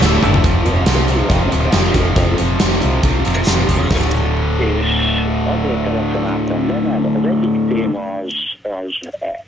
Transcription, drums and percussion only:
0.01 snare medium
0.01 shaker loud
0.23 mid tom loud
0.23 shaker medium
0.34 floor tom loud
0.44 kick loud
0.44 closed hi-hat medium
0.66 closed hi-hat medium
0.86 snare loud
0.86 closed hi-hat medium
1.08 closed hi-hat medium
1.30 kick loud
1.30 closed hi-hat medium
1.52 closed hi-hat medium
1.72 snare loud
1.72 closed hi-hat medium
1.94 kick medium
1.94 closed hi-hat medium
2.16 kick loud
2.16 closed hi-hat medium
2.38 closed hi-hat medium
2.60 snare loud
2.60 closed hi-hat medium
2.82 closed hi-hat medium
3.03 kick loud
3.03 closed hi-hat medium
3.25 closed hi-hat medium
3.47 snare medium
3.47 closed hi-hat medium
3.69 kick medium
3.69 closed hi-hat medium
3.91 kick medium
3.91 snare medium

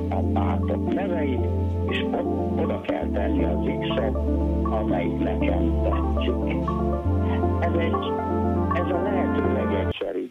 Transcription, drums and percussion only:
0.25 shaker medium
0.51 shaker soft
0.63 high woodblock medium
0.76 shaker medium
0.88 shaker soft
1.01 shaker medium
1.26 shaker medium
1.51 shaker medium
1.76 shaker medium
1.88 high woodblock medium
1.88 shaker soft
2.27 shaker medium
2.40 shaker soft
2.52 shaker soft
2.64 high woodblock medium
2.78 shaker medium
2.91 shaker soft
3.02 shaker medium
3.27 shaker medium
3.41 shaker soft
3.53 shaker medium
3.78 shaker medium
3.90 high woodblock medium
3.90 shaker soft
4.03 shaker medium
4.28 shaker medium
4.42 shaker soft
4.54 shaker medium
4.65 high woodblock medium
4.79 shaker medium
4.92 shaker soft
5.03 shaker medium
5.18 shaker soft
5.29 shaker medium
5.43 shaker soft
5.54 shaker medium
5.80 shaker medium
5.93 high woodblock medium
5.93 shaker soft
6.04 shaker soft
6.18 shaker soft
6.30 shaker medium
6.43 shaker soft
6.56 shaker medium
6.68 high woodblock medium
6.68 shaker soft
6.80 shaker medium
6.94 shaker soft
7.06 shaker medium
7.31 shaker medium
7.44 shaker soft
7.56 shaker medium
7.81 shaker medium
7.94 high woodblock medium
7.94 shaker soft
8.06 shaker soft
8.32 shaker medium
8.45 shaker soft
8.57 shaker soft
8.71 high woodblock medium
8.82 shaker medium
8.95 shaker soft
9.08 shaker medium
9.33 shaker medium
9.46 shaker soft
9.58 shaker medium
9.83 shaker medium

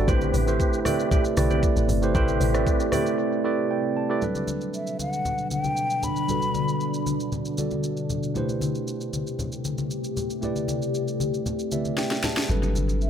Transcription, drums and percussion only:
0.08 kick loud
0.08 low conga medium
0.08 shaker medium
0.21 high conga medium
0.21 shaker medium
0.34 open hi-hat medium
0.34 high conga medium
0.34 shaker medium
0.48 shaker medium
0.60 kick medium
0.60 shaker medium
0.73 shaker medium
0.85 cross-stick medium
0.85 open hi-hat medium
0.85 high conga medium
0.85 low conga medium
0.85 shaker loud
0.99 shaker medium
1.11 kick loud
1.11 low conga medium
1.11 shaker medium
1.25 shaker medium
1.37 cross-stick medium
1.37 open hi-hat medium
1.37 high conga medium
1.37 shaker loud
1.50 high conga medium
1.50 shaker soft
1.63 kick loud
1.63 shaker medium
1.76 shaker medium
1.89 open hi-hat medium
1.89 low conga medium
1.89 shaker loud
2.02 shaker medium
2.15 kick loud
2.15 low conga medium
2.15 shaker medium
2.28 high conga medium
2.28 shaker soft
2.40 open hi-hat medium
2.40 high conga medium
2.40 shaker medium
2.54 cross-stick medium
2.54 shaker medium
2.67 kick medium
2.67 shaker medium
2.80 shaker medium
2.92 cross-stick medium
2.92 open hi-hat medium
2.92 high conga medium
2.92 low conga medium
2.92 shaker loud
3.06 shaker medium
4.22 low conga medium
4.22 shaker medium
4.35 high conga soft
4.35 shaker soft
4.47 high conga medium
4.47 shaker medium
4.61 shaker medium
4.74 shaker medium
4.87 shaker medium
4.99 high conga medium
4.99 shaker medium
5.13 shaker medium
5.25 low conga medium
5.25 shaker medium
5.38 shaker medium
5.51 high conga medium
5.51 shaker loud
5.64 high conga medium
5.64 shaker soft
5.77 shaker medium
5.90 shaker medium
6.03 low conga medium
6.03 shaker medium
6.16 shaker medium
6.29 low conga medium
6.29 shaker medium
6.42 high conga soft
6.42 shaker soft
6.54 high conga medium
6.54 shaker medium
6.68 shaker medium
6.81 shaker medium
6.94 shaker medium
7.06 high conga medium
7.06 shaker medium
7.20 shaker medium
7.32 low conga medium
7.32 shaker medium
7.45 shaker soft
7.58 high conga medium
7.58 shaker loud
7.71 high conga medium
7.71 shaker soft
7.84 shaker medium
7.97 shaker medium
8.10 low conga medium
8.10 shaker medium
8.23 shaker medium
8.36 low conga medium
8.36 shaker medium
8.49 high conga medium
8.49 shaker soft
8.61 high conga medium
8.61 shaker medium
8.75 shaker medium
8.88 shaker medium
9.01 shaker medium
9.13 high conga medium
9.13 shaker medium
9.27 shaker medium
9.39 low conga medium
9.39 shaker medium
9.52 shaker medium
9.65 high conga medium
9.65 shaker loud
9.78 high conga medium
9.78 shaker soft
9.91 shaker medium
10.04 shaker medium
10.17 low conga medium
10.17 shaker medium
10.30 shaker medium
10.42 low conga medium
10.42 shaker medium
10.56 high conga medium
10.56 shaker soft
10.68 high conga medium
10.68 shaker medium
10.82 shaker medium
10.95 shaker medium
11.08 shaker medium
11.20 high conga medium
11.20 shaker medium
11.34 shaker medium
11.46 low conga medium
11.46 shaker medium
11.59 shaker medium
11.72 high conga medium
11.72 shaker loud
11.85 high conga medium
11.85 shaker soft
11.98 snare medium
11.98 shaker medium
12.11 snare medium
12.11 shaker medium
12.24 snare medium
12.24 low conga medium
12.24 shaker medium
12.37 snare medium
12.37 shaker medium
12.50 low conga medium
12.50 shaker medium
12.63 high conga soft
12.63 shaker soft
12.75 high conga medium
12.75 shaker medium
12.89 shaker medium
13.01 shaker medium

